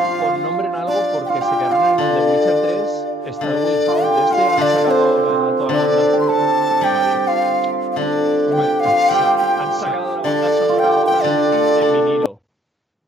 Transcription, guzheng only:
0, 0, Header, 1, 2, 480
1, 0, Start_track
1, 0, Tempo, 568182
1, 24, Time_signature, 2, 2, 24, 8
1, 10355, End_track
2, 0, Start_track
2, 0, Title_t, "Guzheng"
2, 0, Program_c, 0, 107
2, 0, Note_on_c, 0, 53, 46
2, 1210, Note_off_c, 0, 53, 0
2, 1674, Note_on_c, 0, 50, 50
2, 2870, Note_off_c, 0, 50, 0
2, 2881, Note_on_c, 0, 50, 47
2, 3854, Note_off_c, 0, 50, 0
2, 3864, Note_on_c, 0, 50, 51
2, 4796, Note_off_c, 0, 50, 0
2, 4806, Note_on_c, 0, 50, 55
2, 5755, Note_on_c, 0, 55, 56
2, 6252, Note_off_c, 0, 50, 0
2, 6727, Note_on_c, 0, 50, 48
2, 7221, Note_off_c, 0, 55, 0
2, 7691, Note_on_c, 0, 55, 54
2, 8175, Note_off_c, 0, 50, 0
2, 8652, Note_on_c, 0, 50, 52
2, 9127, Note_off_c, 0, 55, 0
2, 9486, Note_off_c, 0, 50, 0
2, 9496, Note_on_c, 0, 50, 54
2, 9734, Note_on_c, 0, 57, 41
2, 9980, Note_on_c, 0, 62, 46
2, 10355, Note_off_c, 0, 50, 0
2, 10355, Note_off_c, 0, 57, 0
2, 10355, Note_off_c, 0, 62, 0
2, 10355, End_track
0, 0, End_of_file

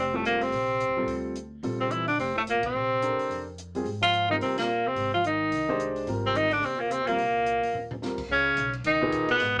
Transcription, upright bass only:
0, 0, Header, 1, 3, 480
1, 0, Start_track
1, 0, Tempo, 277521
1, 908, Time_signature, 4, 2, 24, 8
1, 16604, End_track
2, 0, Start_track
2, 0, Title_t, "Upright bass"
2, 0, Program_c, 0, 32
2, 0, Note_on_c, 0, 29, 77
2, 851, Note_off_c, 0, 29, 0
2, 886, Note_on_c, 0, 34, 76
2, 1491, Note_off_c, 0, 34, 0
2, 1527, Note_on_c, 0, 36, 53
2, 1685, Note_off_c, 0, 36, 0
2, 1694, Note_on_c, 0, 33, 65
2, 1822, Note_off_c, 0, 33, 0
2, 1833, Note_on_c, 0, 38, 74
2, 2761, Note_off_c, 0, 38, 0
2, 2812, Note_on_c, 0, 34, 72
2, 3731, Note_off_c, 0, 34, 0
2, 3769, Note_on_c, 0, 29, 70
2, 4373, Note_off_c, 0, 29, 0
2, 4423, Note_on_c, 0, 34, 66
2, 4562, Note_off_c, 0, 34, 0
2, 4573, Note_on_c, 0, 33, 70
2, 4723, Note_off_c, 0, 33, 0
2, 4733, Note_on_c, 0, 34, 73
2, 5451, Note_off_c, 0, 34, 0
2, 5697, Note_on_c, 0, 41, 67
2, 6614, Note_off_c, 0, 41, 0
2, 6650, Note_on_c, 0, 44, 75
2, 7570, Note_off_c, 0, 44, 0
2, 7612, Note_on_c, 0, 39, 73
2, 8531, Note_off_c, 0, 39, 0
2, 8569, Note_on_c, 0, 32, 78
2, 9490, Note_off_c, 0, 32, 0
2, 9526, Note_on_c, 0, 36, 67
2, 10449, Note_off_c, 0, 36, 0
2, 10500, Note_on_c, 0, 32, 79
2, 11416, Note_off_c, 0, 32, 0
2, 11448, Note_on_c, 0, 39, 76
2, 12370, Note_off_c, 0, 39, 0
2, 12401, Note_on_c, 0, 36, 76
2, 13124, Note_off_c, 0, 36, 0
2, 13177, Note_on_c, 0, 39, 60
2, 13363, Note_off_c, 0, 39, 0
2, 13373, Note_on_c, 0, 39, 73
2, 14292, Note_off_c, 0, 39, 0
2, 14329, Note_on_c, 0, 37, 82
2, 14804, Note_off_c, 0, 37, 0
2, 14817, Note_on_c, 0, 35, 84
2, 15278, Note_off_c, 0, 35, 0
2, 15288, Note_on_c, 0, 37, 78
2, 15758, Note_off_c, 0, 37, 0
2, 15768, Note_on_c, 0, 39, 83
2, 16041, Note_off_c, 0, 39, 0
2, 16250, Note_on_c, 0, 32, 77
2, 16604, Note_off_c, 0, 32, 0
2, 16604, End_track
3, 0, Start_track
3, 0, Title_t, "Muted upright bass strokes"
3, 5500, Note_on_c, 9, 29, 36
3, 5673, Note_off_c, 9, 29, 0
3, 16054, Note_on_c, 9, 29, 41
3, 16227, Note_off_c, 9, 29, 0
3, 16604, End_track
0, 0, End_of_file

